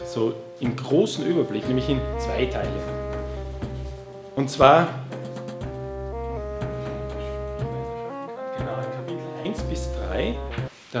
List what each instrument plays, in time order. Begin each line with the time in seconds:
Already playing: bassoon F3
0.16 darbuka ka
0.28 riq
0.40 darbuka ka
0.64 upright bass C3, riq, darbuka dum, frame drum
0.78 riq
0.89 riq, darbuka tek, frame drum
1.14 bassoon G3, riq, darbuka tek, frame drum
1.53 riq
1.63 upright bass C2, bassoon G#3, riq, darbuka dum, frame drum
1.77 riq, darbuka ka
2.13 bassoon A#3, darbuka ka
2.27 riq
2.38 bassoon G#3
2.44 bassoon G3
2.51 bassoon G#3
2.62 upright bass C2, riq, darbuka dum, frame drum
2.77 riq
2.88 riq, darbuka tek, frame drum
3.13 riq, darbuka tek, frame drum
3.37 bassoon G3
3.45 bassoon G3
3.51 bassoon G3, riq
3.59 upright bass C2, bassoon G3, riq, frame drum, darbuka dum
3.69 bassoon G3
3.75 bassoon G3, riq, darbuka ka
3.84 bassoon G3
3.91 bassoon G3
3.97 bassoon G3, riq, darbuka ka
4.06 bassoon G3
4.12 bassoon G3, riq, darbuka ka
4.23 bassoon G3, riq, darbuka ka
4.31 bassoon G3
4.36 bassoon G3, darbuka ka
4.44 bassoon G3
4.50 bassoon G3, riq, darbuka ka
4.58 upright bass C3, bassoon G3, darbuka dum
4.62 bassoon G3, riq, frame drum
4.75 riq, darbuka ka
4.87 riq, frame drum
5.10 bassoon F3, riq, darbuka tek, frame drum
5.24 riq, darbuka ka
5.36 riq, darbuka tek
5.48 riq, darbuka ka
5.61 upright bass C2, bassoon G3, riq, darbuka dum, frame drum
5.74 riq, darbuka ka
6.11 bassoon A#3, darbuka ka
6.24 riq
6.36 bassoon G#3, darbuka ka
6.61 upright bass C2, riq, darbuka dum, frame drum
6.73 riq
6.85 riq, darbuka tek, frame drum
7.09 riq, darbuka tek, frame drum
7.14 bassoon G#3
7.47 riq
7.59 upright bass C2, riq, darbuka dum, frame drum
7.63 bassoon A#3
7.71 riq
8.10 bassoon C#4, darbuka ka
8.22 riq
8.28 bassoon A#3
8.34 bassoon C4, darbuka ka
8.58 upright bass C3, riq, darbuka dum, frame drum
8.71 riq
8.83 riq, frame drum
9.00 bassoon F3
9.08 bassoon D#3, riq, darbuka tek, frame drum
9.46 riq
9.58 upright bass C2, bassoon F3, riq, darbuka dum, frame drum
9.71 riq
10.08 bassoon D#3, darbuka ka
10.21 riq
10.33 bassoon C#3, darbuka ka
10.50 bassoon A#2
10.57 upright bass C2, bassoon C3, riq, darbuka dum, frame drum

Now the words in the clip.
so im großen Überblick, nämlich in zwei Teile. Und zwar, genau, in Kapitel 1 bis 3, da